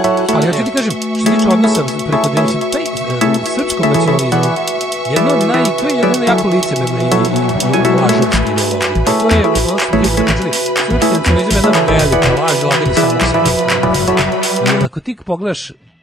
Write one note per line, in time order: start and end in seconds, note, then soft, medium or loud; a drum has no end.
0.00 14.85 F#4 medium
0.00 14.85 B4 medium
0.00 14.85 E5 medium
0.00 0.54 F#5 medium
0.00 14.85 G#5 medium
0.00 0.54 F#6 medium
0.04 0.25 F#3 loud
0.04 0.25 E4 medium
0.04 0.25 F#4 medium
0.04 0.25 A4 medium
0.04 0.25 C#5 medium
0.04 0.25 E5 loud
0.04 closed hi-hat soft
0.17 closed hi-hat soft
0.29 0.44 A3 medium
0.29 0.44 E4 medium
0.29 0.44 F#4 medium
0.29 0.44 A4 medium
0.29 0.44 C#5 medium
0.29 0.44 E5 medium
0.29 closed hi-hat medium
0.42 closed hi-hat soft
0.53 4.19 A3 medium
0.53 8.34 E5 medium
0.53 8.34 C#6 medium
0.53 closed hi-hat soft
0.66 closed hi-hat soft
0.77 closed hi-hat medium
0.90 closed hi-hat soft
1.02 closed hi-hat soft
1.15 closed hi-hat soft
1.26 1.60 A3 medium
1.26 1.60 E4 medium
1.26 1.60 G#4 medium
1.26 1.60 A4 medium
1.26 1.60 C#5 medium
1.26 1.60 E5 loud
1.26 closed hi-hat medium
1.39 closed hi-hat soft
1.51 closed hi-hat soft
1.64 1.77 A3 medium
1.64 1.77 E4 medium
1.64 1.77 G#4 medium
1.64 1.77 A4 medium
1.64 1.77 C#5 medium
1.64 1.77 E5 medium
1.64 closed hi-hat soft
1.75 closed hi-hat medium
1.88 closed hi-hat soft
1.99 closed hi-hat soft
2.12 2.26 A3 medium
2.12 2.26 E4 medium
2.12 2.26 G#4 medium
2.12 2.26 A4 medium
2.12 2.26 C#5 medium
2.12 2.26 E5 loud
2.12 closed hi-hat soft
2.24 closed hi-hat medium
2.37 2.50 A3 medium
2.37 2.50 E4 medium
2.37 2.50 G#4 medium
2.37 2.50 A4 medium
2.37 2.50 C#5 medium
2.37 2.50 E5 medium
2.37 closed hi-hat soft
2.48 closed hi-hat soft
2.61 closed hi-hat soft
2.72 closed hi-hat medium
2.86 closed hi-hat soft
2.97 closed hi-hat soft
3.10 closed hi-hat soft
3.21 3.36 A3 loud
3.21 3.36 E4 medium
3.21 3.36 G#4 medium
3.21 3.36 A4 medium
3.21 3.36 C#5 medium
3.21 3.36 E5 loud
3.21 closed hi-hat medium
3.34 closed hi-hat soft
3.46 closed hi-hat soft
3.59 closed hi-hat soft
3.70 closed hi-hat medium
3.83 3.93 A3 medium
3.83 3.93 E4 medium
3.83 3.93 G#4 medium
3.83 3.93 A4 medium
3.83 3.93 C#5 medium
3.83 3.93 E5 loud
3.83 closed hi-hat soft
3.94 4.04 E3 medium
3.94 4.04 E4 medium
3.94 4.04 G#4 medium
3.94 4.04 A4 medium
3.94 4.04 C#5 medium
3.94 4.04 E5 loud
3.94 closed hi-hat soft
4.08 4.17 E3 medium
4.08 4.17 E4 medium
4.08 4.17 G#4 medium
4.08 4.17 A4 medium
4.08 4.17 C#5 medium
4.08 4.17 E5 medium
4.08 closed hi-hat soft
4.19 closed hi-hat medium
4.32 4.55 E3 medium
4.32 4.55 E4 medium
4.32 4.55 G#4 medium
4.32 4.55 B4 medium
4.32 4.55 D5 medium
4.32 4.55 F#5 medium
4.32 closed hi-hat soft
4.43 closed hi-hat soft
4.43 riser medium
4.56 closed hi-hat soft
4.68 closed hi-hat medium
4.81 closed hi-hat soft
4.92 closed hi-hat medium
5.05 closed hi-hat soft
5.16 5.51 E3 medium
5.16 5.51 E4 medium
5.16 5.51 G#4 medium
5.16 5.51 B4 medium
5.16 5.51 D5 medium
5.16 5.51 E5 loud
5.16 closed hi-hat medium
5.30 closed hi-hat soft
5.41 closed hi-hat soft
5.54 5.67 E3 medium
5.54 5.67 E4 medium
5.54 5.67 G#4 medium
5.54 5.67 B4 medium
5.54 5.67 D5 medium
5.54 5.67 E5 medium
5.54 closed hi-hat soft
5.65 closed hi-hat medium
5.78 closed hi-hat soft
5.90 closed hi-hat soft
6.03 6.13 F#3 medium
6.03 6.13 E4 medium
6.03 6.13 G#4 medium
6.03 6.13 B4 medium
6.03 6.13 D5 medium
6.03 6.13 E5 loud
6.03 closed hi-hat soft
6.14 closed hi-hat medium
6.27 6.41 F#3 medium
6.27 6.41 E4 medium
6.27 6.41 F#4 medium
6.27 6.41 A4 medium
6.27 6.41 C#5 medium
6.27 6.41 E5 medium
6.27 closed hi-hat soft
6.38 closed hi-hat medium
6.52 closed hi-hat soft
6.63 closed hi-hat medium
6.76 closed hi-hat medium
6.87 closed hi-hat medium
7.00 closed hi-hat soft
7.11 7.27 F#3 loud
7.11 7.27 E4 medium
7.11 7.27 F#4 medium
7.11 7.27 A4 medium
7.11 7.27 C#5 medium
7.11 7.27 E5 loud
7.11 closed hi-hat medium
7.25 closed hi-hat soft
7.36 closed hi-hat soft
7.49 closed hi-hat soft
7.60 closed hi-hat medium
7.73 7.83 F#3 medium
7.73 7.83 E4 medium
7.73 7.83 F#4 medium
7.73 7.83 A4 medium
7.73 7.83 C#5 medium
7.73 7.83 G#5 medium
7.73 closed hi-hat soft
7.85 8.06 F#3 loud
7.85 8.06 E4 medium
7.85 8.06 F#4 medium
7.85 8.06 A4 medium
7.85 8.06 C#5 medium
7.85 8.06 E5 loud
7.85 closed hi-hat soft
7.98 closed hi-hat soft
8.09 8.24 A3 medium
8.09 8.24 E4 medium
8.09 8.24 F#4 medium
8.09 8.24 A4 medium
8.09 8.24 C#5 medium
8.09 8.24 E5 medium
8.09 closed hi-hat medium
8.22 closed hi-hat soft
8.33 8.42 A1 loud
8.33 14.85 B4 medium
8.33 14.85 B5 medium
8.33 clap soft
8.33 closed hi-hat medium
8.33 riser medium
8.47 closed hi-hat soft
8.58 open hi-hat loud
8.71 closed hi-hat medium
8.82 clap soft
8.82 closed hi-hat medium
8.95 9.03 A1 medium
8.95 closed hi-hat soft
9.07 9.41 A3 medium
9.07 9.41 E4 medium
9.07 9.41 G#4 medium
9.07 9.41 A4 medium
9.07 9.41 C#5 medium
9.07 9.41 E5 loud
9.07 open hi-hat medium
9.20 closed hi-hat medium
9.31 9.40 E2 medium
9.31 clap soft
9.31 closed hi-hat medium
9.44 9.58 A3 medium
9.44 9.58 E4 medium
9.44 9.58 G#4 medium
9.44 9.58 A4 medium
9.44 9.58 C#5 medium
9.44 9.58 E5 medium
9.44 closed hi-hat soft
9.55 9.64 A1 loud
9.55 open hi-hat loud
9.69 closed hi-hat medium
9.80 clap soft
9.80 closed hi-hat soft
9.93 10.01 A1 medium
9.93 10.07 A3 medium
9.93 10.07 E4 medium
9.93 10.07 G#4 medium
9.93 10.06 A4 medium
9.93 10.07 C#5 medium
9.93 10.07 E5 loud
9.93 closed hi-hat soft
10.04 10.21 A1 medium
10.04 open hi-hat medium
10.17 10.31 A3 medium
10.17 10.31 E4 medium
10.17 10.31 G#4 medium
10.17 10.31 A4 medium
10.17 10.31 C#5 medium
10.17 10.31 E5 medium
10.17 closed hi-hat medium
10.28 10.37 A1 medium
10.28 clap medium
10.28 closed hi-hat medium
10.42 closed hi-hat soft
10.53 open hi-hat loud
10.66 closed hi-hat soft
10.77 clap medium
10.77 closed hi-hat medium
10.90 10.98 A1 medium
10.90 closed hi-hat soft
11.02 11.17 A3 loud
11.02 11.17 E4 medium
11.02 11.17 G#4 medium
11.02 11.17 A4 medium
11.02 11.17 C#5 medium
11.02 11.17 E5 loud
11.02 open hi-hat medium
11.15 closed hi-hat soft
11.26 11.35 E2 medium
11.26 clap medium
11.26 closed hi-hat soft
11.39 closed hi-hat soft
11.50 11.59 A1 loud
11.50 open hi-hat loud
11.64 11.73 A3 medium
11.64 11.73 E4 medium
11.64 11.73 G#4 medium
11.64 11.73 A4 medium
11.64 11.73 C#5 medium
11.64 11.73 E5 loud
11.64 closed hi-hat soft
11.75 11.85 E3 medium
11.75 11.85 E4 medium
11.75 11.85 G#4 medium
11.75 11.85 A4 medium
11.75 11.85 C#5 medium
11.75 11.85 E5 loud
11.75 clap medium
11.75 closed hi-hat soft
11.88 11.96 A1 medium
11.88 11.98 E3 medium
11.88 11.98 E4 medium
11.88 11.98 G#4 medium
11.88 11.98 A4 medium
11.88 11.98 C#5 medium
11.88 11.98 E5 loud
11.88 closed hi-hat soft
11.99 12.16 E1 medium
11.99 open hi-hat medium
12.12 12.35 E3 medium
12.12 12.35 E4 medium
12.12 12.35 G#4 medium
12.12 12.35 B4 medium
12.12 12.35 D5 medium
12.12 12.35 F#5 medium
12.12 closed hi-hat medium
12.24 12.33 E1 loud
12.24 clap medium
12.24 closed hi-hat soft
12.37 closed hi-hat soft
12.48 open hi-hat loud
12.61 closed hi-hat soft
12.72 clap medium
12.72 closed hi-hat soft
12.86 12.93 E1 medium
12.86 closed hi-hat soft
12.97 13.31 E3 medium
12.97 13.31 E4 medium
12.97 13.31 G#4 medium
12.97 13.31 B4 medium
12.97 13.31 D5 medium
12.97 13.31 E5 loud
12.97 open hi-hat medium
13.10 closed hi-hat soft
13.21 13.30 B1 medium
13.21 clap medium
13.21 closed hi-hat soft
13.34 13.48 E3 medium
13.34 13.48 E4 medium
13.34 13.48 G#4 medium
13.34 13.48 B4 medium
13.34 13.48 D5 medium
13.34 13.48 E5 medium
13.34 closed hi-hat soft
13.46 13.55 E1 loud
13.46 open hi-hat loud
13.59 closed hi-hat soft
13.70 clap medium
13.70 closed hi-hat soft
13.83 13.91 E1 medium
13.83 13.93 F#3 medium
13.83 13.93 E4 medium
13.83 13.93 G#4 medium
13.83 13.93 B4 medium
13.83 13.93 D5 medium
13.83 13.93 E5 loud
13.83 closed hi-hat soft
13.94 14.12 F#1 medium
13.94 open hi-hat medium
14.08 14.21 F#3 medium
14.08 14.21 E4 medium
14.08 14.21 F#4 medium
14.08 14.21 A4 medium
14.08 14.21 C#5 medium
14.08 14.21 E5 medium
14.08 closed hi-hat soft
14.19 14.28 F#1 loud
14.19 clap medium
14.19 closed hi-hat soft
14.32 closed hi-hat soft
14.43 open hi-hat loud
14.56 closed hi-hat soft
14.68 clap medium
14.68 closed hi-hat medium
14.81 14.85 F#1 medium
14.81 closed hi-hat soft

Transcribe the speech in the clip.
Ali hoću E. ti kažem, što se tiče odnosa preko mislim taj e, u srpskom nacionalizmu jedno od naj to je jedna jako licemerna i, i, i lažovska ideologija. I to je ono što smo hiljadu puta pričali, srpski nacionalizam je jedna velika laž i laganje samog sebe na kraju. I ako ti pogledaš